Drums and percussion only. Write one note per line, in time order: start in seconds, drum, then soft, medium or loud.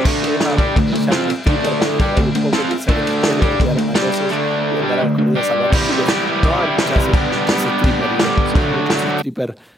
0.05 kick loud
0.05 crash loud
0.24 ride medium
0.40 snare loud
0.40 ride medium
0.58 kick loud
0.58 ride medium
0.76 kick loud
0.76 ride loud
0.95 ride medium
1.12 snare loud
1.12 ride loud
1.30 ride medium
1.47 kick loud
1.47 ride loud
1.64 ride medium
1.82 snare loud
1.82 ride loud
1.99 kick medium
1.99 ride medium
2.17 kick loud
2.17 ride loud
2.35 ride medium
2.53 snare loud
2.53 ride loud
2.71 ride medium
2.89 kick loud
2.89 ride loud
3.07 ride medium
3.23 snare loud
3.23 ride loud
3.42 kick loud
3.42 ride medium
3.60 kick medium
3.60 ride loud
3.78 ride medium
3.95 snare loud
3.95 ride loud
4.13 ride medium
5.73 kick loud
5.73 crash loud
5.73 crash medium
5.91 snare soft
6.08 snare loud
6.08 crash medium
6.43 kick loud
6.43 crash medium
6.78 snare loud
6.78 crash medium
6.96 kick medium
7.14 kick loud
7.14 crash medium
7.31 snare soft
7.49 snare loud
7.49 crash medium
7.84 kick loud
7.84 crash medium
8.19 snare loud
8.19 crash medium
8.38 kick medium
8.55 kick loud
8.55 crash medium
8.90 snare loud
8.90 crash medium